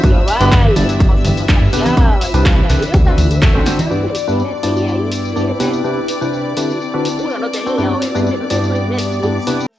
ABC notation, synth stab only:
X:1
M:4/4
L:1/16
Q:1/4=124
K:G
V:1 name="Synth stab"
[G,,B,DEGB] z2 [G,,B,DEGB] z2 [G,,B,DEGd]6 [G,,B,DEGd] z [C,B,DEGB]2 | [C,CDEGB] z2 [C,CDEGB]3 [D,CDEGB] z2 [D,CDFAB] z2 [D,CDFAe] [D,CDFAc]2 z | [G,,B,DEGB] z2 [G,,B,DEGB] z2 [G,,B,DEGd]6 [G,,B,DEGd] z [C,B,DEGB]2 | [C,CDEGB] z2 [C,CDEGB]3 [D,CDEGB] z2 [D,CDFAB] z4 z [CDFAc] |
[G,,B,DEGB] z2 [G,,B,DEGB] z2 [G,,B,DEGd]6 [G,,B,DEGd] z [C,B,DEGB]2 |]